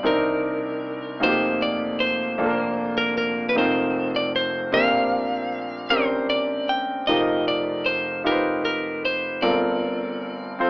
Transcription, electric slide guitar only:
0, 0, Header, 1, 2, 480
1, 0, Start_track
1, 0, Key_signature, -2, "major"
1, 0, Tempo, 781250
1, 25, Time_signature, 6, 3, 24, 8
1, 6571, End_track
2, 0, Start_track
2, 0, Title_t, "Electric slide guitar"
2, 0, Program_c, 0, 29
2, 40, Note_on_c, 0, 70, 74
2, 755, Note_off_c, 0, 70, 0
2, 758, Note_on_c, 0, 72, 66
2, 997, Note_on_c, 0, 74, 62
2, 1000, Note_off_c, 0, 72, 0
2, 1230, Note_on_c, 0, 72, 68
2, 1239, Note_off_c, 0, 74, 0
2, 1826, Note_off_c, 0, 72, 0
2, 1829, Note_on_c, 0, 70, 67
2, 1944, Note_off_c, 0, 70, 0
2, 1952, Note_on_c, 0, 70, 66
2, 2143, Note_off_c, 0, 70, 0
2, 2145, Note_on_c, 0, 71, 61
2, 2188, Note_off_c, 0, 71, 0
2, 2200, Note_on_c, 0, 72, 71
2, 2556, Note_on_c, 0, 74, 67
2, 2565, Note_off_c, 0, 72, 0
2, 2674, Note_off_c, 0, 74, 0
2, 2677, Note_on_c, 0, 72, 69
2, 2896, Note_off_c, 0, 72, 0
2, 2911, Note_on_c, 0, 77, 86
2, 3627, Note_on_c, 0, 72, 72
2, 3651, Note_off_c, 0, 77, 0
2, 3851, Note_off_c, 0, 72, 0
2, 3869, Note_on_c, 0, 74, 76
2, 4112, Note_on_c, 0, 79, 72
2, 4116, Note_off_c, 0, 74, 0
2, 4333, Note_off_c, 0, 79, 0
2, 4345, Note_on_c, 0, 75, 81
2, 4593, Note_off_c, 0, 75, 0
2, 4595, Note_on_c, 0, 74, 67
2, 4828, Note_on_c, 0, 72, 70
2, 4839, Note_off_c, 0, 74, 0
2, 5051, Note_off_c, 0, 72, 0
2, 5079, Note_on_c, 0, 70, 74
2, 5307, Note_off_c, 0, 70, 0
2, 5315, Note_on_c, 0, 70, 67
2, 5558, Note_off_c, 0, 70, 0
2, 5562, Note_on_c, 0, 72, 68
2, 5790, Note_on_c, 0, 74, 70
2, 5801, Note_off_c, 0, 72, 0
2, 6571, Note_off_c, 0, 74, 0
2, 6571, End_track
0, 0, End_of_file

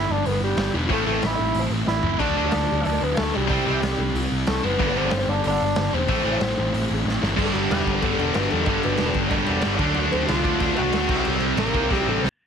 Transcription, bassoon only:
0, 0, Header, 1, 2, 480
1, 0, Start_track
1, 0, Key_signature, 1, "major"
1, 0, Tempo, 323625
1, 1344, Time_signature, 4, 2, 24, 8
1, 18230, End_track
2, 0, Start_track
2, 0, Title_t, "Bassoon"
2, 0, Program_c, 0, 70
2, 0, Note_on_c, 0, 64, 101
2, 170, Note_on_c, 0, 62, 101
2, 193, Note_off_c, 0, 64, 0
2, 396, Note_on_c, 0, 59, 98
2, 418, Note_off_c, 0, 62, 0
2, 629, Note_off_c, 0, 59, 0
2, 646, Note_on_c, 0, 55, 99
2, 1082, Note_off_c, 0, 55, 0
2, 1376, Note_on_c, 0, 57, 94
2, 1572, Note_off_c, 0, 57, 0
2, 1580, Note_on_c, 0, 57, 94
2, 1876, Note_on_c, 0, 64, 106
2, 1899, Note_off_c, 0, 57, 0
2, 2411, Note_off_c, 0, 64, 0
2, 2785, Note_on_c, 0, 64, 105
2, 3254, Note_on_c, 0, 62, 107
2, 3276, Note_off_c, 0, 64, 0
2, 4223, Note_off_c, 0, 62, 0
2, 4234, Note_on_c, 0, 62, 94
2, 4510, Note_on_c, 0, 59, 91
2, 4532, Note_off_c, 0, 62, 0
2, 4699, Note_on_c, 0, 57, 91
2, 4721, Note_off_c, 0, 59, 0
2, 4967, Note_on_c, 0, 55, 97
2, 4989, Note_off_c, 0, 57, 0
2, 6401, Note_off_c, 0, 55, 0
2, 6624, Note_on_c, 0, 57, 95
2, 6885, Note_on_c, 0, 59, 98
2, 6907, Note_off_c, 0, 57, 0
2, 7379, Note_on_c, 0, 60, 98
2, 7402, Note_off_c, 0, 59, 0
2, 7856, Note_on_c, 0, 62, 90
2, 7879, Note_off_c, 0, 60, 0
2, 8084, Note_off_c, 0, 62, 0
2, 8117, Note_on_c, 0, 62, 101
2, 8808, Note_on_c, 0, 60, 91
2, 8830, Note_off_c, 0, 62, 0
2, 10477, Note_off_c, 0, 60, 0
2, 10940, Note_on_c, 0, 57, 91
2, 11157, Note_off_c, 0, 57, 0
2, 11166, Note_on_c, 0, 55, 81
2, 11873, Note_off_c, 0, 55, 0
2, 11883, Note_on_c, 0, 50, 93
2, 12345, Note_off_c, 0, 50, 0
2, 12354, Note_on_c, 0, 47, 102
2, 12601, Note_off_c, 0, 47, 0
2, 12626, Note_on_c, 0, 50, 81
2, 13089, Note_off_c, 0, 50, 0
2, 13116, Note_on_c, 0, 47, 97
2, 13574, Note_off_c, 0, 47, 0
2, 14998, Note_on_c, 0, 60, 96
2, 15241, Note_off_c, 0, 60, 0
2, 15247, Note_on_c, 0, 65, 99
2, 15717, Note_off_c, 0, 65, 0
2, 15760, Note_on_c, 0, 65, 87
2, 15968, Note_off_c, 0, 65, 0
2, 15977, Note_on_c, 0, 66, 109
2, 16907, Note_off_c, 0, 66, 0
2, 17180, Note_on_c, 0, 58, 99
2, 17675, Note_on_c, 0, 55, 91
2, 17697, Note_off_c, 0, 58, 0
2, 17926, Note_on_c, 0, 50, 94
2, 17948, Note_off_c, 0, 55, 0
2, 18158, Note_on_c, 0, 48, 93
2, 18180, Note_off_c, 0, 50, 0
2, 18230, Note_off_c, 0, 48, 0
2, 18230, End_track
0, 0, End_of_file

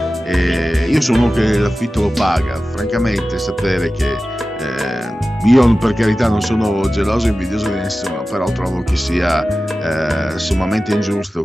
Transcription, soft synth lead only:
0, 0, Header, 1, 2, 480
1, 0, Start_track
1, 0, Key_signature, 4, "major"
1, 0, Tempo, 814111
1, 1395, Time_signature, 4, 2, 24, 8
1, 6629, End_track
2, 0, Start_track
2, 0, Title_t, "Soft synth lead"
2, 0, Program_c, 0, 80
2, 0, Note_on_c, 0, 76, 119
2, 884, Note_off_c, 0, 76, 0
2, 1643, Note_on_c, 0, 71, 102
2, 2335, Note_off_c, 0, 71, 0
2, 2366, Note_on_c, 0, 75, 93
2, 2472, Note_off_c, 0, 75, 0
2, 2490, Note_on_c, 0, 76, 100
2, 2852, Note_on_c, 0, 78, 104
2, 2861, Note_off_c, 0, 76, 0
2, 2974, Note_on_c, 0, 80, 96
2, 2983, Note_off_c, 0, 78, 0
2, 3332, Note_on_c, 0, 81, 120
2, 3341, Note_off_c, 0, 80, 0
2, 3700, Note_on_c, 0, 78, 103
2, 3709, Note_off_c, 0, 81, 0
2, 3807, Note_off_c, 0, 78, 0
2, 3814, Note_on_c, 0, 78, 101
2, 3936, Note_on_c, 0, 76, 115
2, 3944, Note_off_c, 0, 78, 0
2, 4301, Note_on_c, 0, 75, 91
2, 4310, Note_off_c, 0, 76, 0
2, 4776, Note_on_c, 0, 73, 88
2, 4784, Note_off_c, 0, 75, 0
2, 5126, Note_off_c, 0, 73, 0
2, 5501, Note_on_c, 0, 75, 100
2, 5945, Note_off_c, 0, 75, 0
2, 5970, Note_on_c, 0, 75, 101
2, 6187, Note_off_c, 0, 75, 0
2, 6205, Note_on_c, 0, 76, 111
2, 6326, Note_on_c, 0, 78, 108
2, 6335, Note_off_c, 0, 76, 0
2, 6438, Note_on_c, 0, 75, 125
2, 6447, Note_off_c, 0, 78, 0
2, 6629, Note_off_c, 0, 75, 0
2, 6629, End_track
0, 0, End_of_file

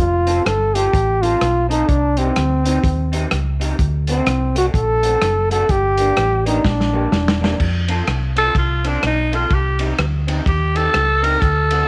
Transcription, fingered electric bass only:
0, 0, Header, 1, 2, 480
1, 0, Start_track
1, 0, Tempo, 476569
1, 1899, Time_signature, 4, 2, 24, 8
1, 11965, End_track
2, 0, Start_track
2, 0, Title_t, "Fingered electric bass"
2, 0, Program_c, 0, 33
2, 0, Note_on_c, 0, 29, 104
2, 390, Note_off_c, 0, 29, 0
2, 463, Note_on_c, 0, 31, 88
2, 869, Note_off_c, 0, 31, 0
2, 944, Note_on_c, 0, 33, 86
2, 1349, Note_off_c, 0, 33, 0
2, 1426, Note_on_c, 0, 35, 97
2, 1831, Note_off_c, 0, 35, 0
2, 1903, Note_on_c, 0, 36, 104
2, 2309, Note_off_c, 0, 36, 0
2, 2392, Note_on_c, 0, 38, 87
2, 2793, Note_off_c, 0, 38, 0
2, 2861, Note_on_c, 0, 39, 89
2, 3267, Note_off_c, 0, 39, 0
2, 3347, Note_on_c, 0, 37, 90
2, 3750, Note_off_c, 0, 37, 0
2, 3821, Note_on_c, 0, 38, 105
2, 4226, Note_off_c, 0, 38, 0
2, 4298, Note_on_c, 0, 36, 102
2, 4705, Note_off_c, 0, 36, 0
2, 4776, Note_on_c, 0, 34, 96
2, 5183, Note_off_c, 0, 34, 0
2, 5258, Note_on_c, 0, 30, 92
2, 5664, Note_off_c, 0, 30, 0
2, 5737, Note_on_c, 0, 31, 108
2, 6144, Note_off_c, 0, 31, 0
2, 6217, Note_on_c, 0, 33, 94
2, 6624, Note_off_c, 0, 33, 0
2, 6695, Note_on_c, 0, 34, 101
2, 7103, Note_off_c, 0, 34, 0
2, 7172, Note_on_c, 0, 28, 101
2, 7581, Note_off_c, 0, 28, 0
2, 7657, Note_on_c, 0, 41, 101
2, 8064, Note_off_c, 0, 41, 0
2, 8134, Note_on_c, 0, 36, 83
2, 8543, Note_off_c, 0, 36, 0
2, 8613, Note_on_c, 0, 36, 85
2, 9023, Note_off_c, 0, 36, 0
2, 9097, Note_on_c, 0, 35, 88
2, 9505, Note_off_c, 0, 35, 0
2, 9577, Note_on_c, 0, 36, 104
2, 9986, Note_off_c, 0, 36, 0
2, 10057, Note_on_c, 0, 38, 96
2, 10466, Note_off_c, 0, 38, 0
2, 10540, Note_on_c, 0, 39, 88
2, 10948, Note_off_c, 0, 39, 0
2, 11028, Note_on_c, 0, 37, 87
2, 11433, Note_off_c, 0, 37, 0
2, 11504, Note_on_c, 0, 38, 102
2, 11911, Note_off_c, 0, 38, 0
2, 11965, End_track
0, 0, End_of_file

